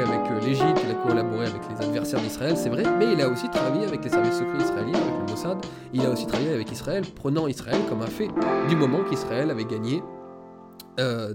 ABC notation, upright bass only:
X:1
M:4/4
L:1/16
Q:"Swing 16ths" 1/4=86
K:F
V:1 name="Upright bass" clef=bass
B,,,4 z2 B,,,2 _C,,2 z4 _E,,2- | _E,,3 z3 D,,2 z3 F,, _D,,2 B,,,2 | C,,4 z2 C,,2 D,,2 E,,2 F,,,2 G,,,2 | F,,,16 |]